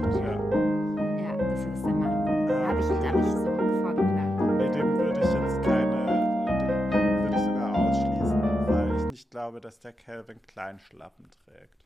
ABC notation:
X:1
M:3/4
L:1/16
Q:1/4=140
K:Ab
V:1 name="Grand piano"
B G A B c4 e3 d | c6 f2 e2 c2 | B2 G2 G A B c B4 | G4 A B c2 B2 c d |
c2 B2 d4 f4 | e2 c2 e4 g4 | f4- f e =d2 c2 B2 |]
V:2 name="Grand piano" clef=bass
A,,,4 [E,A,E]4 [E,A,E]4 | C,,4 [E,A,E]4 [E,A,E]4 | E,,4 [G,B,E]4 [G,B,E]4 | G,,4 [G,B,E]4 [G,B,E]4 |
D,,4 [G,B,E]4 [G,B,E]4 | C,,4 [A,CE]4 [A,CE]4 | [D,,A,B,D]4 [=D,,A,B,F]4 [E,,G,B,E]4 |]